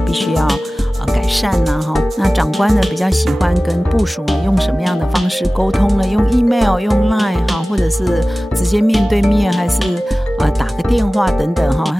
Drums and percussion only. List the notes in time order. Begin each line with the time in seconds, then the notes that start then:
0.07 shaker
0.20 snare, closed hi-hat, shaker
0.36 kick, shaker
0.49 cross-stick, snare, closed hi-hat, shaker
0.65 closed hi-hat, shaker
0.78 closed hi-hat, shaker
0.94 shaker
1.08 kick, closed hi-hat, shaker
1.23 closed hi-hat, shaker
1.37 closed hi-hat, shaker
1.52 kick, shaker
1.66 closed hi-hat, shaker
1.81 closed hi-hat, shaker
1.96 closed hi-hat
2.11 shaker
2.24 kick, closed hi-hat, shaker
2.40 closed hi-hat, shaker
2.54 snare, closed hi-hat, shaker
2.69 kick, shaker
2.82 cross-stick, snare, closed hi-hat, shaker
2.98 closed hi-hat, shaker
3.11 closed hi-hat, shaker
3.27 high timbale, shaker
3.41 kick, closed hi-hat
3.56 closed hi-hat
3.70 closed hi-hat
3.86 kick
3.99 closed hi-hat
4.28 snare, closed hi-hat
4.43 kick
4.57 kick, closed hi-hat
4.86 snare, closed hi-hat
5.02 kick
5.15 cross-stick, snare, closed hi-hat
5.31 closed hi-hat
5.45 closed hi-hat
5.74 kick, closed hi-hat
5.89 closed hi-hat
6.03 closed hi-hat
6.19 kick
6.32 closed hi-hat
6.62 closed hi-hat
6.90 kick, closed hi-hat
7.19 snare, closed hi-hat
7.35 kick
7.48 cross-stick, snare, closed hi-hat
7.64 closed hi-hat
7.78 closed hi-hat
8.07 kick, closed hi-hat
8.22 closed hi-hat
8.36 closed hi-hat
8.52 kick
8.65 closed hi-hat
8.94 snare, closed hi-hat
9.09 kick
9.23 kick, closed hi-hat
9.52 snare, closed hi-hat
9.68 kick
9.81 cross-stick, snare, closed hi-hat
9.97 closed hi-hat
10.11 closed hi-hat
10.40 kick, closed hi-hat
10.55 closed hi-hat
10.69 closed hi-hat
10.85 kick
10.98 closed hi-hat
11.13 closed hi-hat
11.28 closed hi-hat
11.56 kick, closed hi-hat
11.72 closed hi-hat
11.86 snare, closed hi-hat